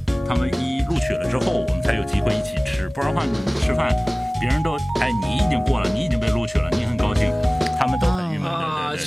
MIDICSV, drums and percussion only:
0, 0, Header, 1, 2, 480
1, 0, Start_track
1, 0, Tempo, 442478
1, 87, Time_signature, 4, 2, 24, 8
1, 8841, End_track
2, 0, Start_track
2, 0, Title_t, "Drums"
2, 83, Note_on_c, 9, 36, 100
2, 84, Note_on_c, 9, 42, 90
2, 192, Note_off_c, 9, 36, 0
2, 192, Note_off_c, 9, 42, 0
2, 379, Note_on_c, 9, 42, 71
2, 389, Note_on_c, 9, 36, 97
2, 488, Note_off_c, 9, 42, 0
2, 498, Note_off_c, 9, 36, 0
2, 570, Note_on_c, 9, 42, 90
2, 571, Note_on_c, 9, 38, 109
2, 678, Note_off_c, 9, 42, 0
2, 679, Note_off_c, 9, 38, 0
2, 860, Note_on_c, 9, 36, 78
2, 862, Note_on_c, 9, 42, 64
2, 965, Note_on_c, 9, 38, 27
2, 968, Note_off_c, 9, 36, 0
2, 971, Note_off_c, 9, 42, 0
2, 1037, Note_on_c, 9, 42, 98
2, 1042, Note_on_c, 9, 36, 88
2, 1074, Note_off_c, 9, 38, 0
2, 1146, Note_off_c, 9, 42, 0
2, 1151, Note_off_c, 9, 36, 0
2, 1340, Note_on_c, 9, 42, 62
2, 1448, Note_off_c, 9, 42, 0
2, 1528, Note_on_c, 9, 42, 80
2, 1530, Note_on_c, 9, 38, 106
2, 1636, Note_off_c, 9, 42, 0
2, 1639, Note_off_c, 9, 38, 0
2, 1815, Note_on_c, 9, 42, 66
2, 1826, Note_on_c, 9, 36, 85
2, 1924, Note_off_c, 9, 42, 0
2, 1934, Note_off_c, 9, 36, 0
2, 2005, Note_on_c, 9, 42, 87
2, 2006, Note_on_c, 9, 36, 101
2, 2113, Note_off_c, 9, 42, 0
2, 2114, Note_off_c, 9, 36, 0
2, 2302, Note_on_c, 9, 42, 74
2, 2312, Note_on_c, 9, 36, 97
2, 2410, Note_off_c, 9, 42, 0
2, 2421, Note_off_c, 9, 36, 0
2, 2492, Note_on_c, 9, 42, 95
2, 2493, Note_on_c, 9, 38, 114
2, 2600, Note_off_c, 9, 42, 0
2, 2602, Note_off_c, 9, 38, 0
2, 2784, Note_on_c, 9, 36, 84
2, 2786, Note_on_c, 9, 42, 73
2, 2888, Note_on_c, 9, 38, 29
2, 2893, Note_off_c, 9, 36, 0
2, 2894, Note_off_c, 9, 42, 0
2, 2961, Note_on_c, 9, 42, 89
2, 2968, Note_on_c, 9, 36, 88
2, 2997, Note_off_c, 9, 38, 0
2, 3070, Note_off_c, 9, 42, 0
2, 3076, Note_off_c, 9, 36, 0
2, 3266, Note_on_c, 9, 42, 69
2, 3375, Note_off_c, 9, 42, 0
2, 3462, Note_on_c, 9, 38, 52
2, 3570, Note_off_c, 9, 38, 0
2, 3609, Note_on_c, 9, 38, 59
2, 3717, Note_off_c, 9, 38, 0
2, 3759, Note_on_c, 9, 38, 85
2, 3850, Note_off_c, 9, 38, 0
2, 3850, Note_on_c, 9, 38, 83
2, 3926, Note_on_c, 9, 42, 91
2, 3929, Note_on_c, 9, 36, 105
2, 3958, Note_off_c, 9, 38, 0
2, 4035, Note_off_c, 9, 42, 0
2, 4038, Note_off_c, 9, 36, 0
2, 4223, Note_on_c, 9, 42, 76
2, 4236, Note_on_c, 9, 36, 95
2, 4311, Note_off_c, 9, 42, 0
2, 4311, Note_on_c, 9, 42, 60
2, 4344, Note_off_c, 9, 36, 0
2, 4415, Note_off_c, 9, 42, 0
2, 4415, Note_on_c, 9, 42, 94
2, 4416, Note_on_c, 9, 38, 120
2, 4523, Note_off_c, 9, 42, 0
2, 4524, Note_off_c, 9, 38, 0
2, 4709, Note_on_c, 9, 42, 80
2, 4817, Note_off_c, 9, 42, 0
2, 4882, Note_on_c, 9, 42, 95
2, 4889, Note_on_c, 9, 36, 94
2, 4990, Note_off_c, 9, 42, 0
2, 4997, Note_off_c, 9, 36, 0
2, 5186, Note_on_c, 9, 42, 67
2, 5295, Note_off_c, 9, 42, 0
2, 5372, Note_on_c, 9, 42, 81
2, 5374, Note_on_c, 9, 38, 115
2, 5480, Note_off_c, 9, 42, 0
2, 5483, Note_off_c, 9, 38, 0
2, 5528, Note_on_c, 9, 42, 60
2, 5636, Note_off_c, 9, 42, 0
2, 5661, Note_on_c, 9, 42, 83
2, 5770, Note_off_c, 9, 42, 0
2, 5845, Note_on_c, 9, 42, 96
2, 5849, Note_on_c, 9, 36, 109
2, 5953, Note_off_c, 9, 42, 0
2, 5957, Note_off_c, 9, 36, 0
2, 6141, Note_on_c, 9, 42, 74
2, 6155, Note_on_c, 9, 36, 99
2, 6250, Note_off_c, 9, 42, 0
2, 6263, Note_off_c, 9, 36, 0
2, 6338, Note_on_c, 9, 42, 99
2, 6339, Note_on_c, 9, 38, 106
2, 6446, Note_off_c, 9, 42, 0
2, 6447, Note_off_c, 9, 38, 0
2, 6625, Note_on_c, 9, 36, 75
2, 6628, Note_on_c, 9, 42, 75
2, 6733, Note_off_c, 9, 36, 0
2, 6733, Note_on_c, 9, 38, 27
2, 6737, Note_off_c, 9, 42, 0
2, 6803, Note_on_c, 9, 42, 109
2, 6807, Note_on_c, 9, 36, 99
2, 6842, Note_off_c, 9, 38, 0
2, 6911, Note_off_c, 9, 42, 0
2, 6916, Note_off_c, 9, 36, 0
2, 7104, Note_on_c, 9, 42, 71
2, 7109, Note_on_c, 9, 36, 102
2, 7213, Note_off_c, 9, 42, 0
2, 7217, Note_off_c, 9, 36, 0
2, 7288, Note_on_c, 9, 42, 89
2, 7291, Note_on_c, 9, 38, 114
2, 7397, Note_off_c, 9, 42, 0
2, 7399, Note_off_c, 9, 38, 0
2, 7444, Note_on_c, 9, 42, 57
2, 7553, Note_off_c, 9, 42, 0
2, 7575, Note_on_c, 9, 42, 74
2, 7586, Note_on_c, 9, 36, 86
2, 7684, Note_off_c, 9, 42, 0
2, 7695, Note_off_c, 9, 36, 0
2, 7764, Note_on_c, 9, 42, 87
2, 7766, Note_on_c, 9, 36, 109
2, 7872, Note_off_c, 9, 42, 0
2, 7874, Note_off_c, 9, 36, 0
2, 8058, Note_on_c, 9, 42, 77
2, 8071, Note_on_c, 9, 36, 98
2, 8167, Note_off_c, 9, 42, 0
2, 8179, Note_off_c, 9, 36, 0
2, 8250, Note_on_c, 9, 42, 97
2, 8251, Note_on_c, 9, 38, 113
2, 8358, Note_off_c, 9, 42, 0
2, 8359, Note_off_c, 9, 38, 0
2, 8544, Note_on_c, 9, 42, 75
2, 8653, Note_off_c, 9, 42, 0
2, 8716, Note_on_c, 9, 42, 102
2, 8722, Note_on_c, 9, 36, 94
2, 8824, Note_off_c, 9, 42, 0
2, 8831, Note_off_c, 9, 36, 0
2, 8841, End_track
0, 0, End_of_file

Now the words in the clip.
他们一录取了之后，我们才有机会一起吃，不然的话，你吃饭，别人都哎，你已经过了，你已经被录取了，你很高兴，他们都很郁闷，啊，对对对。